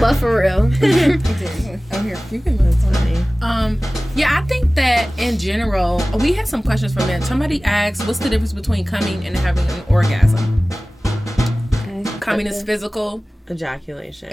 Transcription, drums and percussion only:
0.11 snare
0.57 brush sweep, kick
0.91 snare, hi-hat pedal
1.24 snare, hi-hat pedal
1.45 snare
1.58 brush sweep, kick
1.92 snare, hi-hat pedal
2.14 snare
2.47 kick
2.60 brush sweep, kick
2.93 snare, hi-hat pedal
3.14 snare
3.61 brush sweep, kick
3.82 snare
3.94 snare, hi-hat pedal
4.16 snare
4.62 brush sweep, kick
4.96 snare, hi-hat pedal
5.18 snare
5.64 brush sweep, kick
5.98 snare, hi-hat pedal
6.18 snare
6.65 brush sweep, kick
6.99 snare, hi-hat pedal
7.20 snare
7.66 brush sweep, kick
7.99 snare, hi-hat pedal
8.20 snare
8.66 brush sweep, kick
9.00 snare, hi-hat pedal
9.35 snare, hi-hat pedal
9.56 snare
9.68 brush sweep, snare
10.02 snare
10.36 snare
10.70 brush sweep, snare
11.05 snare
11.26 snare
11.38 snare
11.72 brush sweep, snare
12.05 snare

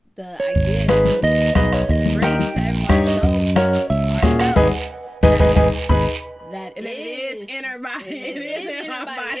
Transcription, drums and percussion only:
0.55 bombo low, high conga, long guiro
0.89 bombo rim, high conga, short guiro
1.05 high conga, short guiro
1.22 high conga, long guiro
1.55 bombo low, bombo rim, high conga, short guiro
1.73 bombo rim, short guiro
1.89 bombo low, high conga, long guiro
2.06 high conga
2.22 bombo rim, high conga, short guiro
2.39 high conga, short guiro
2.56 high conga, long guiro
2.89 bombo low, bombo rim, high conga, short guiro
3.06 short guiro
3.23 bombo low, high conga, long guiro
3.56 bombo rim, high conga, short guiro
3.73 short guiro
3.90 high conga, long guiro
4.22 bombo low, bombo rim, high conga, short guiro
4.39 bombo rim, short guiro
4.56 bombo low, high conga, long guiro
5.23 bombo low, high conga, long guiro
5.40 bombo low, high conga, long guiro
5.56 bombo low, high conga, long guiro
5.89 bombo low, low conga, long guiro

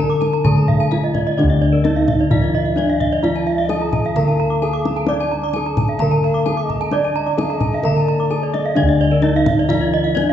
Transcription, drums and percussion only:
0.09 kendang slap
0.22 kendang high
0.33 kendang slap
0.45 kendang low
0.57 kendang slap
0.69 kendang low
0.80 kendang slap
0.92 kendang high
1.03 kendang slap
1.15 kendang high, kendang low
1.27 kendang slap
1.39 kendang high
1.50 kendang slap
1.75 kendang slap
1.85 kendang high
1.95 kendang slap
2.08 kendang high, kendang low
2.20 kendang slap
2.31 kendang low
2.44 kendang slap
2.78 kendang high
3.01 kendang low
3.12 kendang slap
3.24 kendang high
3.35 kendang slap
3.59 kendang slap
3.69 kendang high
3.81 kendang slap
3.93 kendang high, kendang low
4.05 kendang slap
4.16 kendang low
4.28 kendang slap
4.85 kendang high
4.97 kendang slap
5.07 kendang high
5.20 kendang slap
5.42 kendang slap
5.53 kendang high
5.66 kendang slap
5.77 kendang high, kendang low
5.88 kendang slap
5.99 kendang low
6.12 kendang slap
6.46 kendang high
6.70 kendang low
6.82 kendang slap
6.91 kendang high
7.04 kendang slap
7.27 kendang slap
7.38 kendang high
7.50 kendang slap
7.60 kendang high, kendang low
7.73 kendang slap
7.83 kendang low
7.95 kendang slap
8.18 kendang slap
8.43 kendang slap
8.54 kendang high
8.65 kendang slap
8.76 kendang high
8.88 kendang slap
9.11 kendang slap
9.22 kendang high
9.35 kendang slap
9.46 kendang high, kendang low
9.60 kendang slap
9.70 kendang low
9.84 kendang slap
10.17 kendang high

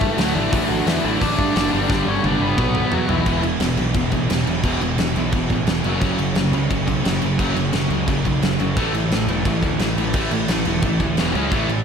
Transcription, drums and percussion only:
0.01 kick
0.18 snare, open hi-hat
0.53 kick, open hi-hat
0.87 snare, open hi-hat
1.21 kick, open hi-hat
1.39 kick
1.56 snare, open hi-hat
1.90 kick, snare
2.24 high tom
2.58 kick, mid tom
2.75 mid tom
2.92 floor tom
3.09 floor tom
3.26 kick, crash
3.43 crash
3.60 snare, crash
3.77 crash
3.94 kick, crash
4.12 kick, crash
4.30 snare, crash
4.47 crash
4.63 kick, crash
4.81 crash
4.98 snare, crash
5.16 crash
5.32 kick, crash
5.50 kick, crash
5.67 snare, crash
5.84 crash
6.02 kick, crash
6.19 crash
6.35 snare, crash
6.53 crash
6.71 kick, crash
6.88 kick, crash
7.05 snare, crash
7.22 crash
7.39 kick, crash
7.56 crash
7.73 snare, crash
7.90 crash
8.08 kick, crash
8.25 kick, crash
8.42 snare, crash
8.60 crash
8.77 kick, crash
8.94 crash
9.11 snare, crash
9.28 crash
9.45 kick, crash
9.63 kick, crash
9.79 snare, crash
9.98 crash
10.13 kick, crash
10.31 crash
10.48 snare, crash
10.65 crash
10.82 kick, crash
11.00 kick, crash
11.17 snare, crash
11.35 crash
11.51 kick, crash
11.69 crash

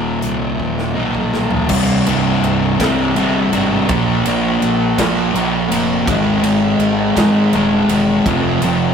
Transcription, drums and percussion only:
0.22 closed hi-hat
0.60 kick
0.79 snare
1.15 kick
1.34 snare
1.51 floor tom
1.69 kick, crash
2.07 ride
2.44 ride
2.80 kick, snare, ride
3.16 ride
3.53 ride
3.89 kick, ride
4.26 ride
4.62 ride
4.98 kick, snare, ride
5.36 ride
5.72 ride
6.07 kick, ride
6.44 ride
6.80 ride
7.17 kick, snare, ride
7.53 ride
7.89 ride
8.26 kick, ride
8.62 ride

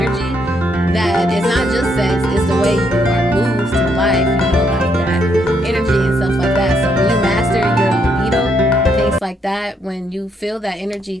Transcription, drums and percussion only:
0.07 calabash click
0.89 calabash thump
1.15 calabash click
1.55 calabash thump
1.83 calabash click
2.10 calabash click
2.24 calabash click
2.37 calabash thump
2.78 calabash click
3.06 calabash thump, calabash click
3.32 calabash thump
3.45 calabash click
3.59 calabash click
3.72 calabash thump
3.86 calabash click
4.39 calabash click
4.52 calabash thump
5.47 calabash click
5.87 calabash thump
6.01 calabash click
6.56 calabash click
6.68 calabash thump
7.36 calabash thump
7.63 calabash click
8.04 calabash thump
8.18 calabash click
8.72 calabash click
8.86 calabash thump

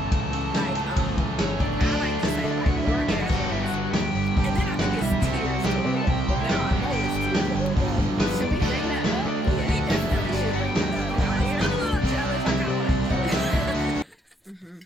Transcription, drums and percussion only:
0.12 kick, ride
0.33 ride
0.54 snare, ride
0.75 ride
0.96 kick, ride
1.18 kick, ride
1.39 snare, ride
1.60 kick, ride
1.80 kick, crash, tambourine
2.04 tambourine
2.23 snare, open hi-hat, tambourine
2.46 tambourine
2.66 kick, open hi-hat
2.87 kick, tambourine
3.08 snare, open hi-hat, tambourine
3.29 kick, crash
3.52 tambourine
3.74 tambourine
3.93 snare, open hi-hat, tambourine
4.15 tambourine
4.36 kick, open hi-hat
4.58 kick, tambourine
4.79 snare, open hi-hat, tambourine
5.01 tambourine
5.12 kick
5.22 kick, open hi-hat, tambourine
5.45 tambourine
5.64 snare, open hi-hat, tambourine
5.87 tambourine
6.07 kick, open hi-hat
6.28 kick, tambourine
6.49 snare, open hi-hat, tambourine
6.71 kick, tambourine
6.92 open hi-hat, tambourine
7.13 tambourine
7.35 snare, open hi-hat, tambourine
7.57 tambourine
7.77 kick, open hi-hat, tambourine
7.98 kick, tambourine
8.20 snare, open hi-hat, tambourine
8.41 tambourine
8.51 kick
8.62 kick, crash, tambourine
8.84 tambourine
9.04 snare, open hi-hat, tambourine
9.26 tambourine
9.47 kick, open hi-hat
9.68 kick, tambourine
9.90 snare, open hi-hat, tambourine
10.11 kick, tambourine
10.33 open hi-hat, tambourine
10.53 tambourine
10.75 snare, open hi-hat, tambourine
10.97 tambourine
11.18 kick, open hi-hat
11.40 kick, tambourine
11.61 snare, open hi-hat, tambourine
11.83 tambourine
11.93 kick
12.04 kick, open hi-hat, tambourine
12.25 tambourine
12.46 snare, open hi-hat, tambourine
12.68 tambourine
12.89 kick, open hi-hat
13.11 kick, tambourine
13.32 snare, open hi-hat, tambourine
13.53 kick, tambourine
13.74 open hi-hat, tambourine
13.96 tambourine

